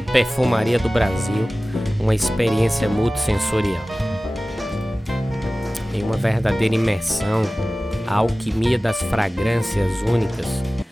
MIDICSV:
0, 0, Header, 1, 7, 480
1, 0, Start_track
1, 0, Tempo, 356930
1, 108, Time_signature, 3, 2, 24, 8
1, 14559, End_track
2, 0, Start_track
2, 0, Title_t, "Soprano saxophone"
2, 0, Program_c, 0, 64
2, 100, Note_on_c, 0, 71, 94
2, 409, Note_on_c, 0, 73, 79
2, 429, Note_off_c, 0, 71, 0
2, 1081, Note_on_c, 0, 78, 92
2, 1101, Note_off_c, 0, 73, 0
2, 1363, Note_off_c, 0, 78, 0
2, 1371, Note_on_c, 0, 78, 94
2, 1978, Note_off_c, 0, 78, 0
2, 3030, Note_on_c, 0, 71, 74
2, 3155, Note_off_c, 0, 71, 0
2, 3319, Note_on_c, 0, 73, 80
2, 3977, Note_on_c, 0, 74, 97
2, 3997, Note_off_c, 0, 73, 0
2, 4433, Note_off_c, 0, 74, 0
2, 4441, Note_on_c, 0, 72, 102
2, 5157, Note_off_c, 0, 72, 0
2, 5230, Note_on_c, 0, 75, 88
2, 5372, Note_off_c, 0, 75, 0
2, 5380, Note_on_c, 0, 75, 87
2, 5742, Note_off_c, 0, 75, 0
2, 5879, Note_on_c, 0, 70, 81
2, 6150, Note_off_c, 0, 70, 0
2, 6186, Note_on_c, 0, 74, 80
2, 6620, Note_off_c, 0, 74, 0
2, 6839, Note_on_c, 0, 72, 72
2, 6971, Note_off_c, 0, 72, 0
2, 7139, Note_on_c, 0, 70, 75
2, 8037, Note_off_c, 0, 70, 0
2, 8755, Note_on_c, 0, 70, 88
2, 8887, Note_off_c, 0, 70, 0
2, 9051, Note_on_c, 0, 74, 80
2, 9494, Note_off_c, 0, 74, 0
2, 9679, Note_on_c, 0, 76, 94
2, 9997, Note_on_c, 0, 74, 92
2, 10017, Note_off_c, 0, 76, 0
2, 10962, Note_off_c, 0, 74, 0
2, 11638, Note_on_c, 0, 70, 84
2, 11771, Note_off_c, 0, 70, 0
2, 11942, Note_on_c, 0, 74, 96
2, 12382, Note_off_c, 0, 74, 0
2, 12603, Note_on_c, 0, 72, 86
2, 12925, Note_on_c, 0, 70, 85
2, 12945, Note_off_c, 0, 72, 0
2, 13868, Note_off_c, 0, 70, 0
2, 14559, End_track
3, 0, Start_track
3, 0, Title_t, "Grand piano"
3, 0, Program_c, 1, 0
3, 588, Note_on_c, 1, 59, 61
3, 595, Note_on_c, 1, 54, 61
3, 595, Note_on_c, 1, 64, 60
3, 604, Note_on_c, 1, 69, 60
3, 606, Note_on_c, 1, 73, 66
3, 858, Note_off_c, 1, 59, 0
3, 861, Note_off_c, 1, 54, 0
3, 862, Note_off_c, 1, 64, 0
3, 866, Note_off_c, 1, 69, 0
3, 867, Note_off_c, 1, 73, 0
3, 1552, Note_on_c, 1, 56, 55
3, 1557, Note_on_c, 1, 66, 53
3, 1560, Note_on_c, 1, 49, 48
3, 1561, Note_on_c, 1, 71, 56
3, 1569, Note_on_c, 1, 74, 57
3, 2267, Note_off_c, 1, 56, 0
3, 2270, Note_off_c, 1, 66, 0
3, 2271, Note_off_c, 1, 49, 0
3, 2272, Note_off_c, 1, 71, 0
3, 2276, Note_off_c, 1, 74, 0
3, 2337, Note_on_c, 1, 54, 78
3, 2347, Note_on_c, 1, 59, 75
3, 2349, Note_on_c, 1, 64, 66
3, 2354, Note_on_c, 1, 69, 67
3, 2360, Note_on_c, 1, 73, 80
3, 2489, Note_off_c, 1, 54, 0
3, 2494, Note_off_c, 1, 59, 0
3, 2495, Note_off_c, 1, 64, 0
3, 2498, Note_off_c, 1, 69, 0
3, 2501, Note_off_c, 1, 73, 0
3, 2988, Note_on_c, 1, 54, 73
3, 2993, Note_on_c, 1, 59, 68
3, 3004, Note_on_c, 1, 64, 59
3, 3008, Note_on_c, 1, 69, 55
3, 3010, Note_on_c, 1, 73, 74
3, 3255, Note_off_c, 1, 54, 0
3, 3258, Note_off_c, 1, 59, 0
3, 3263, Note_off_c, 1, 64, 0
3, 3265, Note_off_c, 1, 69, 0
3, 3266, Note_off_c, 1, 73, 0
3, 3772, Note_on_c, 1, 54, 67
3, 3778, Note_on_c, 1, 59, 65
3, 3786, Note_on_c, 1, 64, 65
3, 3787, Note_on_c, 1, 69, 71
3, 3790, Note_on_c, 1, 71, 84
3, 3925, Note_off_c, 1, 54, 0
3, 3929, Note_off_c, 1, 59, 0
3, 3932, Note_off_c, 1, 64, 0
3, 3933, Note_off_c, 1, 69, 0
3, 3934, Note_off_c, 1, 71, 0
3, 5699, Note_on_c, 1, 67, 59
3, 5701, Note_on_c, 1, 57, 69
3, 5701, Note_on_c, 1, 62, 59
3, 5709, Note_on_c, 1, 76, 80
3, 5710, Note_on_c, 1, 72, 59
3, 6311, Note_off_c, 1, 67, 0
3, 6312, Note_off_c, 1, 57, 0
3, 6312, Note_off_c, 1, 62, 0
3, 6316, Note_off_c, 1, 76, 0
3, 6317, Note_off_c, 1, 72, 0
3, 6352, Note_on_c, 1, 55, 57
3, 6355, Note_on_c, 1, 60, 50
3, 6360, Note_on_c, 1, 65, 48
3, 6362, Note_on_c, 1, 70, 52
3, 6363, Note_on_c, 1, 74, 57
3, 6616, Note_off_c, 1, 55, 0
3, 6618, Note_off_c, 1, 60, 0
3, 6620, Note_off_c, 1, 65, 0
3, 6621, Note_off_c, 1, 70, 0
3, 6622, Note_off_c, 1, 74, 0
3, 6822, Note_on_c, 1, 55, 58
3, 6831, Note_on_c, 1, 65, 48
3, 6833, Note_on_c, 1, 60, 54
3, 6836, Note_on_c, 1, 70, 58
3, 6841, Note_on_c, 1, 76, 67
3, 7285, Note_off_c, 1, 55, 0
3, 7286, Note_off_c, 1, 60, 0
3, 7292, Note_off_c, 1, 65, 0
3, 7297, Note_off_c, 1, 70, 0
3, 7305, Note_on_c, 1, 55, 71
3, 7307, Note_on_c, 1, 60, 65
3, 7312, Note_on_c, 1, 65, 62
3, 7317, Note_on_c, 1, 70, 65
3, 7319, Note_on_c, 1, 74, 70
3, 7552, Note_off_c, 1, 76, 0
3, 8024, Note_off_c, 1, 55, 0
3, 8025, Note_off_c, 1, 60, 0
3, 8028, Note_off_c, 1, 65, 0
3, 8030, Note_off_c, 1, 70, 0
3, 8031, Note_off_c, 1, 74, 0
3, 8090, Note_on_c, 1, 55, 65
3, 8094, Note_on_c, 1, 65, 62
3, 8099, Note_on_c, 1, 60, 63
3, 8108, Note_on_c, 1, 70, 62
3, 8112, Note_on_c, 1, 74, 73
3, 8246, Note_off_c, 1, 55, 0
3, 8247, Note_off_c, 1, 65, 0
3, 8250, Note_off_c, 1, 60, 0
3, 8254, Note_off_c, 1, 70, 0
3, 8256, Note_off_c, 1, 74, 0
3, 8728, Note_on_c, 1, 55, 65
3, 8733, Note_on_c, 1, 60, 60
3, 8743, Note_on_c, 1, 65, 62
3, 8748, Note_on_c, 1, 70, 69
3, 8752, Note_on_c, 1, 74, 76
3, 9007, Note_off_c, 1, 55, 0
3, 9009, Note_off_c, 1, 60, 0
3, 9014, Note_off_c, 1, 65, 0
3, 9016, Note_off_c, 1, 70, 0
3, 9018, Note_off_c, 1, 74, 0
3, 9527, Note_on_c, 1, 57, 68
3, 9537, Note_on_c, 1, 62, 63
3, 9538, Note_on_c, 1, 67, 65
3, 9540, Note_on_c, 1, 72, 61
3, 9542, Note_on_c, 1, 76, 76
3, 9685, Note_off_c, 1, 57, 0
3, 9690, Note_off_c, 1, 62, 0
3, 9691, Note_off_c, 1, 67, 0
3, 9692, Note_off_c, 1, 72, 0
3, 9693, Note_off_c, 1, 76, 0
3, 10183, Note_on_c, 1, 53, 63
3, 10187, Note_on_c, 1, 64, 59
3, 10191, Note_on_c, 1, 58, 58
3, 10198, Note_on_c, 1, 69, 63
3, 10207, Note_on_c, 1, 72, 75
3, 10906, Note_off_c, 1, 53, 0
3, 10908, Note_off_c, 1, 64, 0
3, 10910, Note_off_c, 1, 58, 0
3, 10913, Note_off_c, 1, 69, 0
3, 10917, Note_off_c, 1, 72, 0
3, 10971, Note_on_c, 1, 58, 64
3, 10982, Note_on_c, 1, 69, 69
3, 10985, Note_on_c, 1, 74, 66
3, 10986, Note_on_c, 1, 64, 66
3, 10996, Note_on_c, 1, 77, 74
3, 11128, Note_off_c, 1, 58, 0
3, 11134, Note_off_c, 1, 69, 0
3, 11136, Note_off_c, 1, 64, 0
3, 11136, Note_off_c, 1, 74, 0
3, 11141, Note_off_c, 1, 77, 0
3, 12108, Note_on_c, 1, 55, 61
3, 12113, Note_on_c, 1, 60, 50
3, 12116, Note_on_c, 1, 65, 50
3, 12119, Note_on_c, 1, 70, 45
3, 12125, Note_on_c, 1, 74, 66
3, 12379, Note_off_c, 1, 55, 0
3, 12382, Note_off_c, 1, 60, 0
3, 12383, Note_off_c, 1, 65, 0
3, 12384, Note_off_c, 1, 70, 0
3, 12388, Note_off_c, 1, 74, 0
3, 12593, Note_on_c, 1, 53, 57
3, 12602, Note_on_c, 1, 58, 56
3, 12602, Note_on_c, 1, 64, 53
3, 12602, Note_on_c, 1, 70, 54
3, 12611, Note_on_c, 1, 72, 66
3, 13312, Note_off_c, 1, 53, 0
3, 13317, Note_off_c, 1, 58, 0
3, 13317, Note_off_c, 1, 64, 0
3, 13317, Note_off_c, 1, 70, 0
3, 13321, Note_off_c, 1, 72, 0
3, 13545, Note_on_c, 1, 58, 69
3, 13551, Note_on_c, 1, 64, 67
3, 13552, Note_on_c, 1, 69, 68
3, 13558, Note_on_c, 1, 77, 78
3, 13561, Note_on_c, 1, 74, 64
3, 13818, Note_off_c, 1, 58, 0
3, 13821, Note_off_c, 1, 64, 0
3, 13822, Note_off_c, 1, 69, 0
3, 13825, Note_off_c, 1, 77, 0
3, 13826, Note_off_c, 1, 74, 0
3, 14036, Note_on_c, 1, 55, 63
3, 14040, Note_on_c, 1, 60, 57
3, 14041, Note_on_c, 1, 65, 60
3, 14048, Note_on_c, 1, 70, 64
3, 14052, Note_on_c, 1, 74, 74
3, 14483, Note_off_c, 1, 55, 0
3, 14487, Note_off_c, 1, 65, 0
3, 14489, Note_off_c, 1, 60, 0
3, 14494, Note_off_c, 1, 70, 0
3, 14497, Note_off_c, 1, 74, 0
3, 14503, Note_on_c, 1, 55, 62
3, 14507, Note_on_c, 1, 65, 60
3, 14509, Note_on_c, 1, 60, 60
3, 14515, Note_on_c, 1, 70, 56
3, 14517, Note_on_c, 1, 74, 68
3, 14559, Note_off_c, 1, 55, 0
3, 14559, Note_off_c, 1, 60, 0
3, 14559, Note_off_c, 1, 65, 0
3, 14559, Note_off_c, 1, 70, 0
3, 14559, Note_off_c, 1, 74, 0
3, 14559, End_track
4, 0, Start_track
4, 0, Title_t, "Bass clarinet"
4, 0, Program_c, 2, 71
4, 79, Note_on_c, 2, 47, 71
4, 380, Note_on_c, 2, 49, 77
4, 400, Note_off_c, 2, 47, 0
4, 1037, Note_on_c, 2, 54, 87
4, 1057, Note_off_c, 2, 49, 0
4, 1329, Note_off_c, 2, 54, 0
4, 1337, Note_on_c, 2, 54, 84
4, 1960, Note_off_c, 2, 54, 0
4, 2993, Note_on_c, 2, 47, 74
4, 3126, Note_off_c, 2, 47, 0
4, 3308, Note_on_c, 2, 49, 87
4, 3946, Note_on_c, 2, 50, 87
4, 3966, Note_off_c, 2, 49, 0
4, 4418, Note_off_c, 2, 50, 0
4, 4426, Note_on_c, 2, 48, 70
4, 5149, Note_off_c, 2, 48, 0
4, 5198, Note_on_c, 2, 51, 76
4, 5347, Note_off_c, 2, 51, 0
4, 5355, Note_on_c, 2, 51, 73
4, 5728, Note_off_c, 2, 51, 0
4, 14559, End_track
5, 0, Start_track
5, 0, Title_t, "Upright bass"
5, 0, Program_c, 3, 32
5, 96, Note_on_c, 3, 47, 72
5, 565, Note_off_c, 3, 47, 0
5, 579, Note_on_c, 3, 42, 91
5, 1047, Note_off_c, 3, 42, 0
5, 1057, Note_on_c, 3, 38, 83
5, 1525, Note_off_c, 3, 38, 0
5, 1540, Note_on_c, 3, 35, 81
5, 2005, Note_off_c, 3, 35, 0
5, 2015, Note_on_c, 3, 33, 89
5, 2482, Note_off_c, 3, 33, 0
5, 2493, Note_on_c, 3, 32, 93
5, 2961, Note_off_c, 3, 32, 0
5, 2972, Note_on_c, 3, 30, 84
5, 3256, Note_off_c, 3, 30, 0
5, 3461, Note_on_c, 3, 33, 84
5, 3924, Note_off_c, 3, 33, 0
5, 3932, Note_on_c, 3, 37, 88
5, 4399, Note_off_c, 3, 37, 0
5, 4416, Note_on_c, 3, 38, 91
5, 4881, Note_off_c, 3, 38, 0
5, 4889, Note_on_c, 3, 42, 80
5, 5358, Note_off_c, 3, 42, 0
5, 5366, Note_on_c, 3, 45, 82
5, 5528, Note_off_c, 3, 45, 0
5, 5528, Note_on_c, 3, 42, 51
5, 5681, Note_off_c, 3, 42, 0
5, 5689, Note_on_c, 3, 38, 60
5, 5841, Note_off_c, 3, 38, 0
5, 5849, Note_on_c, 3, 31, 73
5, 6318, Note_off_c, 3, 31, 0
5, 6331, Note_on_c, 3, 33, 79
5, 6799, Note_off_c, 3, 33, 0
5, 6816, Note_on_c, 3, 36, 90
5, 7282, Note_off_c, 3, 36, 0
5, 7294, Note_on_c, 3, 34, 76
5, 7762, Note_off_c, 3, 34, 0
5, 7771, Note_on_c, 3, 33, 80
5, 8233, Note_off_c, 3, 33, 0
5, 8241, Note_on_c, 3, 36, 83
5, 8716, Note_off_c, 3, 36, 0
5, 8730, Note_on_c, 3, 38, 78
5, 9016, Note_off_c, 3, 38, 0
5, 9200, Note_on_c, 3, 40, 88
5, 9677, Note_off_c, 3, 40, 0
5, 9688, Note_on_c, 3, 41, 94
5, 10161, Note_off_c, 3, 41, 0
5, 10182, Note_on_c, 3, 43, 76
5, 10340, Note_off_c, 3, 43, 0
5, 10340, Note_on_c, 3, 41, 55
5, 10485, Note_off_c, 3, 41, 0
5, 10493, Note_on_c, 3, 38, 61
5, 10647, Note_off_c, 3, 38, 0
5, 10667, Note_on_c, 3, 46, 83
5, 11131, Note_off_c, 3, 46, 0
5, 11147, Note_on_c, 3, 45, 87
5, 11427, Note_off_c, 3, 45, 0
5, 11622, Note_on_c, 3, 43, 84
5, 11905, Note_off_c, 3, 43, 0
5, 12109, Note_on_c, 3, 41, 72
5, 12389, Note_off_c, 3, 41, 0
5, 12591, Note_on_c, 3, 38, 87
5, 13055, Note_off_c, 3, 38, 0
5, 13063, Note_on_c, 3, 31, 86
5, 13531, Note_off_c, 3, 31, 0
5, 13547, Note_on_c, 3, 34, 93
5, 14009, Note_off_c, 3, 34, 0
5, 14017, Note_on_c, 3, 36, 80
5, 14488, Note_off_c, 3, 36, 0
5, 14507, Note_on_c, 3, 38, 80
5, 14559, Note_off_c, 3, 38, 0
5, 14559, End_track
6, 0, Start_track
6, 0, Title_t, "Muted upright bass strokes"
6, 3283, Note_on_c, 9, 29, 43
6, 3418, Note_off_c, 9, 29, 0
6, 9027, Note_on_c, 9, 29, 40
6, 9161, Note_off_c, 9, 29, 0
6, 11441, Note_on_c, 9, 29, 36
6, 11576, Note_off_c, 9, 29, 0
6, 11929, Note_on_c, 9, 29, 34
6, 12063, Note_off_c, 9, 29, 0
6, 12416, Note_on_c, 9, 29, 37
6, 12550, Note_off_c, 9, 29, 0
6, 14559, End_track
7, 0, Start_track
7, 0, Title_t, "Drums"
7, 101, Note_on_c, 9, 51, 62
7, 235, Note_off_c, 9, 51, 0
7, 576, Note_on_c, 9, 44, 64
7, 576, Note_on_c, 9, 51, 69
7, 711, Note_off_c, 9, 44, 0
7, 711, Note_off_c, 9, 51, 0
7, 878, Note_on_c, 9, 51, 38
7, 881, Note_on_c, 9, 38, 37
7, 1012, Note_off_c, 9, 51, 0
7, 1015, Note_off_c, 9, 38, 0
7, 1055, Note_on_c, 9, 51, 66
7, 1190, Note_off_c, 9, 51, 0
7, 1356, Note_on_c, 9, 49, 71
7, 1360, Note_on_c, 9, 36, 74
7, 1490, Note_off_c, 9, 49, 0
7, 1494, Note_off_c, 9, 36, 0
7, 2013, Note_on_c, 9, 51, 65
7, 2147, Note_off_c, 9, 51, 0
7, 2493, Note_on_c, 9, 44, 60
7, 2493, Note_on_c, 9, 51, 72
7, 2628, Note_off_c, 9, 44, 0
7, 2628, Note_off_c, 9, 51, 0
7, 2801, Note_on_c, 9, 51, 41
7, 2935, Note_off_c, 9, 51, 0
7, 2979, Note_on_c, 9, 51, 60
7, 3113, Note_off_c, 9, 51, 0
7, 3460, Note_on_c, 9, 44, 47
7, 3460, Note_on_c, 9, 51, 60
7, 3595, Note_off_c, 9, 44, 0
7, 3595, Note_off_c, 9, 51, 0
7, 3763, Note_on_c, 9, 51, 66
7, 3897, Note_off_c, 9, 51, 0
7, 4249, Note_on_c, 9, 38, 30
7, 4383, Note_off_c, 9, 38, 0
7, 4427, Note_on_c, 9, 51, 59
7, 4561, Note_off_c, 9, 51, 0
7, 4900, Note_on_c, 9, 44, 55
7, 4900, Note_on_c, 9, 51, 65
7, 5034, Note_off_c, 9, 44, 0
7, 5034, Note_off_c, 9, 51, 0
7, 5205, Note_on_c, 9, 51, 43
7, 5340, Note_off_c, 9, 51, 0
7, 5374, Note_on_c, 9, 51, 57
7, 5508, Note_off_c, 9, 51, 0
7, 5858, Note_on_c, 9, 51, 60
7, 5992, Note_off_c, 9, 51, 0
7, 6155, Note_on_c, 9, 51, 55
7, 6158, Note_on_c, 9, 38, 73
7, 6289, Note_off_c, 9, 51, 0
7, 6292, Note_off_c, 9, 38, 0
7, 6335, Note_on_c, 9, 44, 58
7, 6469, Note_off_c, 9, 44, 0
7, 6634, Note_on_c, 9, 36, 53
7, 6768, Note_off_c, 9, 36, 0
7, 6806, Note_on_c, 9, 51, 60
7, 6940, Note_off_c, 9, 51, 0
7, 7110, Note_on_c, 9, 36, 37
7, 7245, Note_off_c, 9, 36, 0
7, 7285, Note_on_c, 9, 51, 58
7, 7419, Note_off_c, 9, 51, 0
7, 7584, Note_on_c, 9, 38, 37
7, 7718, Note_off_c, 9, 38, 0
7, 7759, Note_on_c, 9, 44, 46
7, 7759, Note_on_c, 9, 51, 61
7, 7893, Note_off_c, 9, 44, 0
7, 7893, Note_off_c, 9, 51, 0
7, 8068, Note_on_c, 9, 51, 44
7, 8203, Note_off_c, 9, 51, 0
7, 8242, Note_on_c, 9, 51, 67
7, 8376, Note_off_c, 9, 51, 0
7, 8723, Note_on_c, 9, 51, 60
7, 8857, Note_off_c, 9, 51, 0
7, 8888, Note_on_c, 9, 38, 29
7, 9022, Note_off_c, 9, 38, 0
7, 9051, Note_on_c, 9, 38, 40
7, 9186, Note_off_c, 9, 38, 0
7, 9202, Note_on_c, 9, 44, 43
7, 9202, Note_on_c, 9, 51, 56
7, 9337, Note_off_c, 9, 44, 0
7, 9337, Note_off_c, 9, 51, 0
7, 9507, Note_on_c, 9, 51, 42
7, 9642, Note_off_c, 9, 51, 0
7, 9688, Note_on_c, 9, 51, 67
7, 9823, Note_off_c, 9, 51, 0
7, 9994, Note_on_c, 9, 51, 62
7, 9997, Note_on_c, 9, 38, 73
7, 10129, Note_off_c, 9, 51, 0
7, 10131, Note_off_c, 9, 38, 0
7, 10659, Note_on_c, 9, 51, 57
7, 10794, Note_off_c, 9, 51, 0
7, 11139, Note_on_c, 9, 44, 52
7, 11139, Note_on_c, 9, 51, 68
7, 11273, Note_off_c, 9, 44, 0
7, 11273, Note_off_c, 9, 51, 0
7, 11440, Note_on_c, 9, 51, 43
7, 11445, Note_on_c, 9, 36, 55
7, 11575, Note_off_c, 9, 51, 0
7, 11579, Note_off_c, 9, 36, 0
7, 11613, Note_on_c, 9, 51, 59
7, 11748, Note_off_c, 9, 51, 0
7, 12097, Note_on_c, 9, 44, 53
7, 12097, Note_on_c, 9, 51, 69
7, 12231, Note_off_c, 9, 44, 0
7, 12231, Note_off_c, 9, 51, 0
7, 12397, Note_on_c, 9, 51, 67
7, 12531, Note_off_c, 9, 51, 0
7, 13055, Note_on_c, 9, 51, 59
7, 13190, Note_off_c, 9, 51, 0
7, 13538, Note_on_c, 9, 44, 56
7, 13538, Note_on_c, 9, 51, 58
7, 13672, Note_off_c, 9, 44, 0
7, 13672, Note_off_c, 9, 51, 0
7, 13705, Note_on_c, 9, 38, 29
7, 13839, Note_off_c, 9, 38, 0
7, 13842, Note_on_c, 9, 51, 46
7, 13863, Note_on_c, 9, 38, 41
7, 13976, Note_off_c, 9, 51, 0
7, 13998, Note_off_c, 9, 38, 0
7, 14018, Note_on_c, 9, 44, 63
7, 14018, Note_on_c, 9, 51, 68
7, 14153, Note_off_c, 9, 44, 0
7, 14153, Note_off_c, 9, 51, 0
7, 14317, Note_on_c, 9, 51, 47
7, 14452, Note_off_c, 9, 51, 0
7, 14497, Note_on_c, 9, 51, 49
7, 14559, Note_off_c, 9, 51, 0
7, 14559, End_track
0, 0, End_of_file